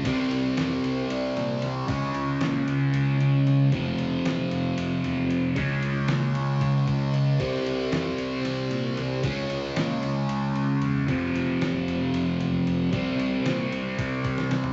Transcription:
<<
  \new Staff \with { instrumentName = "Distorted electric guitar" } { \clef bass \time 7/8 \tempo 4 = 114 <c g c'>2.~ <c g c'>8 | <des aes des'>2.~ <des aes des'>8 | <f, c f>2.~ <f, c f>8 | <des aes des'>2.~ <des aes des'>8 |
<c g c'>2.~ <c g c'>8 | <des aes des'>2.~ <des aes des'>8 | <f, c f>2.~ <f, c f>8 | <c g c'>2.~ <c g c'>8 | }
  \new Staff \with { instrumentName = "Fingered electric bass" } { \clef bass \time 7/8 c,8 c,8 f,8 c,8 c,8 bes,8 c,8 | des,8 des,8 bes,8 des,8 des,8 des,8 des8 | f,,8 f,,8 bes,,8 f,,8 f,,8 e,8 f,,8 | des,8 des,8 bes,8 des,8 des,8 des,8 des8 |
c,8 c,8 f,8 c,8 c,8 bes,8 c,8 | des,8 des,8 bes,8 des,8 des,8 des,8 e,8 | f,,8 f,,8 bes,,8 f,,8 f,,8 e,8 f,,8 | c,8 c,8 bes,8 c,8 c,8 c,8 c8 | }
  \new DrumStaff \with { instrumentName = "Drums" } \drummode { \time 7/8 <cymc bd cymr>8 cymr8 <cymr sn>8 cymr8 cymr8 <cymr sn>8 <cymr sn>8 | <bd cymr>8 cymr8 <cymr sn>8 cymr8 cymr8 cymr8 <cymr sn>8 | <bd cymr>8 cymr8 <cymr sn>8 cymr8 cymr8 cymr8 cymr8 | <bd cymr>8 cymr8 <cymr sn>8 cymr8 <bd cymr>8 <bd cymr>8 cymr8 |
<cymc bd>8 cymr8 <cymr sn>8 cymr8 <cymr sn>8 cymr8 <cymr sn>8 | <bd cymr>8 cymr8 <cymr sn>8 cymr8 cymr8 cymr8 cymr8 | <bd cymr>8 <cymr sn>8 <cymr sn>8 cymr8 cymr8 cymr8 cymr8 | <bd cymr>8 cymr8 <cymr sn>8 cymr8 <bd cymr>8 <bd cymr>16 sn16 <cymr sn>16 tomfh16 | }
>>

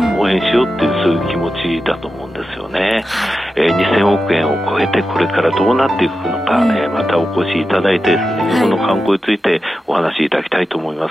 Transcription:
\new Staff \with { instrumentName = "Grand piano" } { \time 3/4 \key c \major \tempo 4 = 162 << { f''4 e''4 d''4 | c''2.~ | c''2 r4 | \key g \major e''8 d''8 g''4 fis''4 |
g''4 a''4 b''4 | a''4 fis''4 e''4 | d''2. | fis''8 e''8 a''4 g''4 | } \\ { d,4 <f a a'>4 <g, f b g'>4 | <c, e c' g'>2.~ | <c, e c' g'>2. | g,4 <d' b'>4 <g d' b'>4 |
g,4 <d' b'>4 <g d' b'>4 | fis,4 <d' a'>4 <c' d' a'>4 | g,4 <d' g'>4 <b d' g'>4 | a,4 <c' e'>4 <a c' e'>4 | } >> }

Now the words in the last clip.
応援しようっていう、そういう気持ちだと思うんですよね。えー、2000億円を超えてこれからどうなっていくのか、うん、えー、またお越しいただいてですね、日本の観光についてお話しいただきたいと思います。